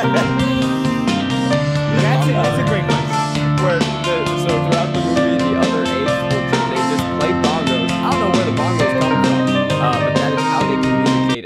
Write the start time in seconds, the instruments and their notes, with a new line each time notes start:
Already playing: clean electric guitar C3 D#3 A#3 C4 G4
0.04 picked electric bass C2, upright piano A#4
0.14 clean electric guitar C4, upright piano A#4, snare, closed hi-hat
0.37 clean electric guitar G4, upright piano C5, kick, closed hi-hat
0.62 clean electric guitar D#3, kick, closed hi-hat
0.85 picked electric bass D#2, clean electric guitar C4, kick, closed hi-hat
1.07 picked electric bass G2, clean electric guitar F4, snare, closed hi-hat
1.20 clean electric guitar G4
1.30 picked electric bass C2, clean electric guitar A#3, kick, open hi-hat
1.51 picked electric bass D2, clean electric guitar D3, upright piano D5, kick, crash
1.75 clean electric guitar D4, kick, closed hi-hat
1.87 picked electric bass A2
1.97 picked electric bass D3, clean electric guitar A3, upright piano C5, snare, closed hi-hat
2.22 picked electric bass D2, clean electric guitar F4, closed hi-hat
2.43 picked electric bass A1, clean electric guitar F3, upright piano D5, kick, closed hi-hat
2.67 picked electric bass F1, clean electric guitar D4, kick, closed hi-hat
2.89 clean electric guitar A3, upright piano A#4, snare, closed hi-hat
3.10 clean electric guitar D4, upright piano A4, open hi-hat
3.35 picked electric bass D2, clean electric guitar D3, kick, closed hi-hat
3.58 clean electric guitar C4, kick, closed hi-hat
3.69 picked electric bass D2, clean electric guitar D4
3.81 clean electric guitar A3, snare, closed hi-hat
4.04 clean electric guitar F4, closed hi-hat
4.26 clean electric guitar F3, kick, closed hi-hat
4.49 picked electric bass F2, clean electric guitar D4, kick, closed hi-hat
4.72 clean electric guitar A3, snare, closed hi-hat
4.94 clean electric guitar F2, picked electric bass F2, kick, open hi-hat
5.16 clean electric guitar F2, upright piano D5, kick, closed hi-hat
5.39 clean electric guitar C4, kick, closed hi-hat
5.51 picked electric bass F2
5.62 picked electric bass F3, clean electric guitar A3, upright piano C5, snare, closed hi-hat
5.85 picked electric bass F2, clean electric guitar A4, closed hi-hat
6.06 picked electric bass C2, clean electric guitar F3, upright piano D5, kick, closed hi-hat
6.31 picked electric bass C2, clean electric guitar C4, kick, closed hi-hat
6.52 clean electric guitar A3, upright piano A#4, snare, closed hi-hat
6.66 upright piano A#4
6.75 clean electric guitar C4, upright piano A4, open hi-hat
6.99 picked electric bass F2, clean electric guitar F2, kick, closed hi-hat
7.21 clean electric guitar C4, kick, closed hi-hat
7.32 picked electric bass F2
7.44 clean electric guitar A3, snare, closed hi-hat
7.67 clean electric guitar A4, kick, closed hi-hat
7.89 clean electric guitar F3, kick, closed hi-hat
8.12 picked electric bass F2, clean electric guitar C4, kick, closed hi-hat
8.34 picked electric bass A2, clean electric guitar A3, snare, closed hi-hat
8.57 picked electric bass A#1, clean electric guitar C4, kick, open hi-hat
8.79 picked electric bass C2, clean electric guitar C3, upright piano D5, kick, closed hi-hat
8.95 upright piano C5
9.01 clean electric guitar D#4, kick, closed hi-hat
9.11 upright piano A#4
9.15 picked electric bass G2
9.24 picked electric bass C3, clean electric guitar C4, upright piano C5, snare, closed hi-hat
9.39 upright piano D#5
9.47 picked electric bass G2, clean electric guitar G4, closed hi-hat
9.55 upright piano D5
9.70 picked electric bass G1, clean electric guitar D#3, upright piano C5, kick, closed hi-hat
9.84 upright piano D#5
9.93 picked electric bass G1, clean electric guitar D#4, kick, closed hi-hat
10.00 upright piano D5
10.15 clean electric guitar C4, upright piano C5, snare, closed hi-hat
10.37 clean electric guitar D#4, upright piano A#4, open hi-hat
10.60 picked electric bass C2, clean electric guitar C3, kick, closed hi-hat
10.83 clean electric guitar D#4, kick, closed hi-hat
10.95 picked electric bass C2
11.06 clean electric guitar C4, snare, closed hi-hat
11.29 clean electric guitar G4, closed hi-hat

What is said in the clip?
That's a, that's a great question. where the, the- so throughout the movie, the other apes will ju- they just play bongos. I don't know where the bongos come from, uh, but that is how they communicate